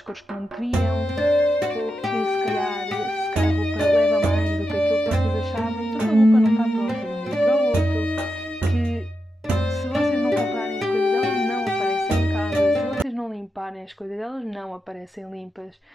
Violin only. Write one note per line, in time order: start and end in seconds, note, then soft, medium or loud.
0.75 1.72 C5 medium
1.70 1.81 D5 medium
1.79 1.90 C5 medium
1.88 1.99 A#4 medium
1.98 2.07 C5 medium
2.06 2.50 G5 medium
2.50 2.61 G5 medium
2.61 2.93 F#5 medium
2.93 3.04 F#5 medium
3.04 3.36 G5 medium
3.37 3.45 D#5 medium
3.43 3.52 F#5 medium
3.50 3.79 D#5 medium
3.79 3.91 D#5 medium
3.91 4.24 D5 medium
4.24 4.35 D5 medium
4.35 4.60 D#5 medium
4.60 4.69 D#5 medium
4.67 5.13 D5 medium
5.11 5.57 C5 medium
5.56 6.01 A#4 medium
5.99 6.45 A4 medium
6.44 6.89 A#4 medium
6.88 6.96 C5 medium
6.94 7.03 D5 medium
7.02 7.33 C5 medium
7.31 7.76 D5 medium
7.74 9.06 D#5 medium
9.49 9.90 C5 medium
9.93 10.39 D5 medium
10.37 10.81 F#5 medium
10.80 11.68 G5 loud
11.68 12.14 G5 medium
12.12 12.58 D#5 medium
12.56 12.79 D5 medium
12.78 12.99 C5 medium